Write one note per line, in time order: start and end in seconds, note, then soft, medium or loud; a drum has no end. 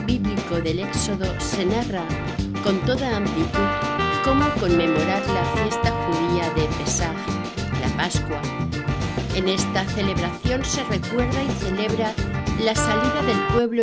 0.08 0.30 G2 medium
0.08 0.30 D3 medium
0.08 kick medium
0.08 closed hi-hat medium
0.08 shekere medium
0.24 0.36 A#3 soft
0.24 0.36 D4 soft
0.24 0.37 G4 medium
0.24 kick medium
0.24 shekere soft
0.37 0.56 F3 medium
0.37 0.56 A#3 medium
0.37 0.56 D4 medium
0.37 0.56 G4 medium
0.37 snare medium
0.37 closed hi-hat soft
0.37 high conga medium
0.37 shekere medium
0.52 0.75 C2 medium
0.52 0.63 A#3 medium
0.52 0.63 D4 medium
0.52 0.63 F4 medium
0.52 0.63 A4 medium
0.52 closed hi-hat soft
0.52 shekere soft
0.66 closed hi-hat medium
0.66 high conga medium
0.66 shekere medium
0.82 0.92 C3 medium
0.82 0.96 A#3 medium
0.82 0.94 A#3 soft
0.82 0.96 D4 medium
0.82 0.94 D4 medium
0.82 0.96 F4 medium
0.82 0.95 G4 medium
0.82 0.97 A4 medium
0.82 shekere soft
0.94 1.16 D2 medium
0.94 1.13 F3 medium
0.94 1.14 A#3 medium
0.94 1.14 D4 medium
0.94 1.14 G4 medium
0.94 snare soft
0.94 closed hi-hat soft
0.94 low conga medium
0.94 shekere medium
1.12 1.33 F3 medium
1.12 shekere soft
1.22 1.45 G1 medium
1.22 1.54 A#3 medium
1.22 1.54 D4 medium
1.22 1.54 F4 medium
1.22 1.54 A4 medium
1.22 kick medium
1.22 snare soft
1.22 closed hi-hat medium
1.22 shekere medium
1.39 1.50 D3 medium
1.39 1.51 A#3 soft
1.39 1.51 D4 medium
1.39 1.52 G4 medium
1.39 kick medium
1.39 shekere soft
1.52 1.74 E3 medium
1.52 1.71 F3 medium
1.52 1.71 A#3 medium
1.52 1.71 D4 medium
1.52 1.71 G4 medium
1.52 snare medium
1.52 closed hi-hat soft
1.52 high conga medium
1.52 shekere medium
1.68 1.90 G1 medium
1.68 snare medium
1.68 shekere soft
1.81 2.03 D3 medium
1.81 snare soft
1.81 closed hi-hat medium
1.81 shekere medium
1.97 2.09 A#3 soft
1.97 2.09 D4 soft
1.97 2.10 G4 medium
1.97 muted fingered electric bass stroke soft
1.97 shekere soft
2.09 2.22 G1 medium
2.09 2.29 F3 medium
2.09 2.35 A#3 medium
2.09 2.29 A#3 medium
2.09 2.36 D4 medium
2.09 2.29 D4 medium
2.09 2.36 F4 medium
2.09 2.29 G4 medium
2.09 2.36 A4 medium
2.09 closed hi-hat soft
2.09 low conga medium
2.09 shekere medium
2.25 2.47 F3 medium
2.25 snare soft
2.25 high conga medium
2.25 shekere soft
2.38 2.60 G2 medium
2.38 kick medium
2.38 closed hi-hat medium
2.38 shekere medium
2.54 2.76 E3 medium
2.54 2.66 A#3 soft
2.54 2.67 D4 soft
2.54 2.67 G4 medium
2.54 snare soft
2.54 shekere soft
2.66 2.86 F3 medium
2.66 2.86 A#3 medium
2.66 2.86 D4 medium
2.66 2.86 G4 medium
2.66 snare medium
2.66 closed hi-hat soft
2.66 high conga loud
2.66 shekere medium
2.82 3.06 C2 medium
2.82 3.05 D3 medium
2.82 2.92 A#3 medium
2.82 2.92 D4 medium
2.82 2.92 F4 medium
2.82 2.93 A4 medium
2.82 high conga loud
2.82 shekere soft
2.95 snare soft
2.95 low conga medium
2.95 shekere medium
3.11 3.25 A#3 medium
3.11 3.24 A#3 soft
3.11 3.25 D4 medium
3.11 3.24 D4 soft
3.11 3.26 F4 medium
3.11 3.25 G4 medium
3.11 3.26 A4 medium
3.11 low conga medium
3.11 shekere soft
3.24 3.47 D2 medium
3.24 3.37 D3 medium
3.24 3.43 F3 medium
3.24 3.44 A#3 medium
3.24 3.44 D4 medium
3.24 3.44 G4 medium
3.24 snare medium
3.24 shekere medium
3.40 3.51 C3 medium
3.40 snare medium
3.40 low conga medium
3.40 shekere soft
3.53 3.76 G1 medium
3.53 3.95 D3 medium
3.53 3.75 D3 medium
3.53 3.70 F3 medium
3.53 3.74 A#3 medium
3.53 3.70 A#3 medium
3.53 3.75 D4 medium
3.53 3.96 D4 medium
3.53 3.70 D4 medium
3.53 3.75 F4 medium
3.53 3.96 F4 medium
3.53 3.69 G4 medium
3.53 3.75 A4 medium
3.53 kick medium
3.53 crash medium
3.53 shekere medium
3.70 3.82 A#3 soft
3.70 3.82 D4 soft
3.70 3.83 G4 medium
3.70 shekere soft
3.82 4.04 C3 medium
3.82 4.01 A#3 medium
3.82 4.02 D4 medium
3.82 4.02 G4 medium
3.82 muted clean electric guitar stroke medium
3.82 snare soft
3.82 closed hi-hat soft
3.82 high conga loud
3.82 shekere medium
3.98 4.08 E2 medium
3.98 4.37 G3 medium
3.98 4.37 G4 loud
3.98 4.37 A#4 medium
3.98 snare soft
3.98 shekere soft
4.10 4.32 D3 medium
4.10 4.32 A#3 medium
4.10 4.32 D4 medium
4.10 4.32 F4 medium
4.10 4.32 C5 medium
4.10 closed hi-hat medium
4.10 shekere medium
4.26 4.49 G1 medium
4.26 4.39 A#3 soft
4.26 4.40 D4 soft
4.26 4.40 G4 medium
4.26 kick medium
4.26 high conga medium
4.26 shekere soft
4.39 4.54 D3 medium
4.39 4.59 F3 medium
4.39 4.62 F3 medium
4.39 4.59 A#3 medium
4.39 4.53 D4 medium
4.39 4.59 D4 medium
4.39 4.54 F4 medium
4.39 4.59 G4 medium
4.39 open hi-hat medium
4.39 low conga medium
4.39 shekere medium
4.56 4.78 C2 medium
4.56 snare medium
4.56 shekere soft
4.68 5.23 C3 medium
4.68 4.90 G3 medium
4.68 4.90 A#3 medium
4.68 5.23 C4 medium
4.68 4.90 D4 medium
4.68 4.90 F4 medium
4.68 4.90 A4 medium
4.68 kick medium
4.68 closed hi-hat medium
4.68 shekere medium
4.72 5.24 F4 medium
4.84 4.96 A#3 soft
4.84 4.96 D4 soft
4.84 4.97 G4 medium
4.84 shekere soft
4.96 5.10 G2 medium
4.96 5.16 F3 medium
4.96 5.16 A#3 medium
4.96 5.16 D4 medium
4.96 5.17 G4 medium
4.96 snare soft
4.96 closed hi-hat soft
4.96 high conga loud
4.96 shekere medium
5.13 muted fingered electric bass stroke soft
5.13 snare soft
5.13 shekere soft
5.26 5.48 F1 medium
5.26 5.53 A#2 medium
5.26 5.47 F3 medium
5.26 5.48 A#3 medium
5.26 5.54 A#3 medium
5.26 5.48 D4 medium
5.26 5.55 D4 medium
5.26 5.48 F4 medium
5.26 5.48 A4 medium
5.26 closed hi-hat medium
5.26 shekere medium
5.41 5.54 A#3 soft
5.41 5.55 D4 medium
5.41 5.55 G4 medium
5.41 snare soft
5.41 high conga medium
5.41 shekere soft
5.54 5.67 D2 medium
5.54 5.63 A2 medium
5.54 5.76 E3 medium
5.54 5.74 F3 medium
5.54 5.63 A3 medium
5.54 5.74 A#3 medium
5.54 5.74 D4 medium
5.54 5.74 G4 medium
5.54 closed hi-hat medium
5.54 low conga medium
5.54 shekere medium
5.58 5.65 C4 medium
5.71 6.82 A#2 medium
5.71 6.82 A#3 medium
5.71 6.84 D4 medium
5.71 shekere soft
5.83 6.06 G1 loud
5.83 6.05 F3 medium
5.83 6.05 A#3 medium
5.83 6.05 D4 medium
5.83 6.05 F4 medium
5.83 6.05 A4 medium
5.83 kick medium
5.83 closed hi-hat medium
5.83 low conga medium
5.83 shekere medium
6.00 6.12 A#3 soft
6.00 6.12 D4 soft
6.00 6.13 G4 medium
6.00 shekere soft
6.12 6.34 D3 medium
6.12 6.32 F3 medium
6.12 6.32 A#3 medium
6.12 6.32 D4 medium
6.12 6.32 G4 medium
6.12 snare soft
6.12 closed hi-hat medium
6.12 high conga loud
6.12 shekere medium
6.28 6.38 E2 medium
6.28 closed hi-hat medium
6.28 high conga medium
6.28 shekere soft
6.40 6.63 F3 medium
6.40 6.62 A#3 loud
6.40 6.62 D4 medium
6.40 6.63 F4 medium
6.40 6.63 A4 loud
6.40 closed hi-hat medium
6.40 shekere medium
6.57 6.79 G1 medium
6.57 6.69 A#3 medium
6.57 6.70 D4 medium
6.57 6.70 G4 medium
6.57 kick medium
6.57 snare soft
6.57 high conga medium
6.57 shekere soft
6.70 6.92 E3 medium
6.70 6.89 F3 medium
6.70 6.89 A#3 medium
6.70 6.89 D4 medium
6.70 6.90 G4 medium
6.70 6.97 E5 medium
6.70 snare soft
6.70 open hi-hat medium
6.70 low conga medium
6.70 shekere medium
6.86 7.08 C2 medium
6.86 snare medium
6.86 closed hi-hat medium
6.86 shekere soft
6.98 7.20 G3 medium
6.98 7.20 A#3 loud
6.98 7.20 D4 medium
6.98 7.20 F4 medium
6.98 7.20 G4 loud
6.98 7.14 D5 medium
6.98 kick medium
6.98 closed hi-hat medium
6.98 shekere medium
7.15 7.27 A#3 soft
7.15 7.27 D4 medium
7.15 7.27 G4 medium
7.15 7.27 E5 medium
7.15 shekere soft
7.27 7.40 G2 medium
7.27 7.46 F3 medium
7.27 7.49 F3 medium
7.27 7.46 A#3 medium
7.27 7.47 D4 medium
7.27 7.47 G4 medium
7.27 7.55 F5 medium
7.27 closed hi-hat soft
7.27 high conga loud
7.27 shekere medium
7.44 muted fingered electric bass stroke soft
7.44 snare soft
7.44 closed hi-hat medium
7.44 shekere soft
7.56 7.79 F1 medium
7.56 7.78 G3 medium
7.56 7.78 A#3 medium
7.56 7.78 D4 medium
7.56 7.78 F4 medium
7.56 7.79 A4 loud
7.56 7.72 F5 medium
7.56 closed hi-hat medium
7.56 shekere medium
7.72 7.85 A#3 medium
7.72 7.85 D4 medium
7.72 7.85 G4 medium
7.72 7.86 A5 medium
7.72 snare soft
7.72 high conga medium
7.72 shekere soft
7.84 7.98 D2 medium
7.84 8.04 F3 medium
7.84 8.07 G3 medium
7.84 8.04 A#3 medium
7.84 8.04 D4 medium
7.84 8.04 G4 medium
7.84 8.13 A#5 medium
7.84 closed hi-hat medium
7.84 low conga medium
7.84 shekere medium
8.02 muted fingered electric bass stroke soft
8.02 snare soft
8.02 closed hi-hat medium
8.02 shekere soft
8.14 8.36 G1 medium
8.14 8.35 D3 medium
8.14 8.36 A#3 loud
8.14 8.36 D4 loud
8.14 8.36 F4 medium
8.14 8.36 A4 loud
8.14 kick medium
8.14 closed hi-hat medium
8.14 shekere medium
8.30 8.42 A#3 soft
8.30 8.43 D4 medium
8.30 8.43 G4 medium
8.30 shekere soft
8.43 8.64 C3 medium
8.43 8.62 F3 medium
8.43 8.62 A#3 medium
8.43 8.62 D4 medium
8.43 8.62 G4 medium
8.43 closed hi-hat medium
8.43 high conga medium
8.43 shekere medium
8.59 8.69 E2 medium
8.59 high conga medium
8.59 shekere soft
8.72 8.94 D3 medium
8.72 8.94 A#3 medium
8.72 8.94 D4 medium
8.72 8.94 F4 medium
8.72 8.94 A4 loud
8.72 closed hi-hat medium
8.72 high conga medium
8.72 shekere medium
8.88 9.10 G1 medium
8.88 9.00 A#3 soft
8.88 9.00 D4 medium
8.88 9.01 G4 medium
8.88 kick medium
8.88 snare soft
8.88 high conga medium
8.88 shekere soft
9.00 9.19 F3 medium
9.00 9.23 F3 medium
9.00 9.20 A#3 medium
9.00 9.20 D4 medium
9.00 9.20 G4 medium
9.00 snare soft
9.00 open hi-hat medium
9.00 low conga medium
9.00 shekere medium
9.16 9.38 C2 medium
9.16 snare medium
9.16 shekere soft
9.29 9.51 G3 medium
9.29 9.51 A#3 medium
9.29 9.51 D4 medium
9.29 9.51 F4 medium
9.29 9.51 C5 medium
9.29 kick medium
9.29 snare soft
9.29 closed hi-hat medium
9.29 shekere medium
9.46 9.58 A#3 medium
9.46 9.58 D4 medium
9.46 9.58 G4 medium
9.46 shekere soft
9.58 9.70 G2 medium
9.58 9.77 F3 medium
9.58 9.80 G3 medium
9.58 9.77 A#3 medium
9.58 9.77 D4 medium
9.58 9.77 G4 medium
9.58 snare soft
9.58 closed hi-hat medium
9.58 high conga loud
9.58 shekere medium
9.73 muted fingered electric bass stroke soft
9.73 snare soft
9.73 high conga medium
9.73 shekere soft
9.86 10.09 F1 medium
9.86 10.09 F3 medium
9.86 10.09 A#3 medium
9.86 10.09 D4 medium
9.86 10.09 F4 medium
9.86 10.09 A4 medium
9.86 closed hi-hat medium
9.86 shekere medium
10.03 10.15 A#3 medium
10.03 10.16 D4 medium
10.03 10.16 G4 medium
10.03 high conga medium
10.03 shekere soft
10.16 10.28 D2 medium
10.16 10.38 E3 medium
10.16 10.35 F3 medium
10.16 10.35 A#3 medium
10.16 10.35 D4 medium
10.16 10.35 G4 medium
10.16 closed hi-hat soft
10.16 low conga medium
10.16 shekere medium
10.32 muted fingered electric bass stroke soft
10.32 shekere soft
10.44 10.67 G1 medium
10.44 10.66 F3 medium
10.44 10.66 A#3 medium
10.44 10.67 D4 medium
10.44 10.67 F4 medium
10.44 10.67 A4 loud
10.44 kick medium
10.44 closed hi-hat medium
10.44 low conga medium
10.44 shekere medium
10.61 10.73 A#3 medium
10.61 10.73 D4 medium
10.61 10.74 G4 medium
10.61 kick medium
10.61 shekere soft
10.73 10.95 E3 medium
10.73 10.92 F3 medium
10.73 10.92 A#3 medium
10.73 10.93 D4 medium
10.73 10.93 G4 medium
10.73 closed hi-hat medium
10.73 high conga medium
10.73 shekere medium
10.89 10.99 E2 medium
10.89 closed hi-hat medium
10.89 high conga medium
10.89 shekere soft
11.03 11.24 F3 medium
11.03 11.24 A#3 medium
11.03 11.24 D4 medium
11.03 11.24 F4 medium
11.03 11.25 C5 loud
11.03 closed hi-hat medium
11.03 shekere medium
11.19 11.41 G1 medium
11.19 11.31 A#3 medium
11.19 11.31 D4 medium
11.19 11.32 G4 medium
11.19 kick medium
11.19 high conga medium
11.19 shekere soft
11.31 11.50 F3 medium
11.31 11.53 G3 medium
11.31 11.50 A#3 medium
11.31 11.51 D4 medium
11.31 11.51 G4 medium
11.31 snare soft
11.31 open hi-hat medium
11.31 low conga medium
11.31 shekere medium
11.47 11.69 C2 medium
11.47 snare medium
11.47 closed hi-hat medium
11.47 shekere soft
11.60 11.82 G3 medium
11.60 11.82 A#3 loud
11.60 11.82 D4 medium
11.60 11.82 F4 medium
11.60 11.82 A4 loud
11.60 kick medium
11.60 closed hi-hat medium
11.60 shekere medium
11.76 11.89 A#3 medium
11.76 11.89 D4 medium
11.76 11.89 G4 medium
11.76 shekere soft
11.89 12.01 G2 medium
11.89 12.10 F3 medium
11.89 12.08 F3 medium
11.89 12.08 A#3 medium
11.89 12.08 D4 medium
11.89 muted clean electric guitar stroke medium
11.89 closed hi-hat medium
11.89 high conga loud
11.89 shekere medium
12.04 muted fingered electric bass stroke soft
12.04 snare soft
12.04 closed hi-hat medium
12.04 shekere soft
12.17 12.40 F1 medium
12.17 12.40 G3 medium
12.17 12.39 A#3 medium
12.17 12.39 D4 medium
12.17 12.39 F4 medium
12.17 12.40 A4 medium
12.17 kick medium
12.17 closed hi-hat medium
12.17 shekere medium
12.33 12.46 A#3 soft
12.33 12.47 D4 medium
12.33 12.47 G4 medium
12.33 high conga medium
12.33 shekere soft
12.46 12.59 D2 medium
12.46 12.66 F3 medium
12.46 12.68 G3 medium
12.46 12.66 A#3 medium
12.46 12.66 D4 medium
12.46 12.66 G4 medium
12.46 kick medium
12.46 open hi-hat medium
12.46 low conga medium
12.46 shekere medium
12.62 closed hi-hat medium
12.62 shekere soft
12.75 12.98 G1 loud
12.75 12.97 D3 medium
12.75 13.17 D3 medium
12.75 12.97 A#3 medium
12.75 12.97 D4 medium
12.75 13.22 D4 loud
12.75 12.97 F4 medium
12.75 13.26 F4 medium
12.75 12.97 A4 medium
12.75 kick medium
12.75 closed hi-hat medium
12.75 shekere medium
12.91 13.03 A#3 soft
12.91 13.04 D4 medium
12.91 13.04 G4 medium
12.91 shekere soft
13.04 13.26 C3 medium
13.04 13.23 F3 medium
13.04 13.23 A#3 medium
13.04 13.23 D4 medium
13.04 13.23 G4 medium
13.04 snare soft
13.04 closed hi-hat medium
13.04 high conga loud
13.04 low conga medium
13.04 shekere medium
13.20 13.30 E2 medium
13.20 13.59 G3 medium
13.20 13.59 G4 medium
13.20 snare soft
13.20 shekere soft
13.25 13.59 A#4 medium
13.33 13.54 D3 medium
13.33 13.54 A#3 medium
13.33 13.54 D4 medium
13.33 13.54 F4 medium
13.33 13.55 A4 medium
13.33 closed hi-hat medium
13.33 shekere medium
13.48 13.59 G1 medium
13.48 13.59 A#3 soft
13.48 13.59 D4 medium
13.48 13.59 G4 medium
13.48 kick medium
13.48 snare soft
13.48 high conga medium
13.48 shekere soft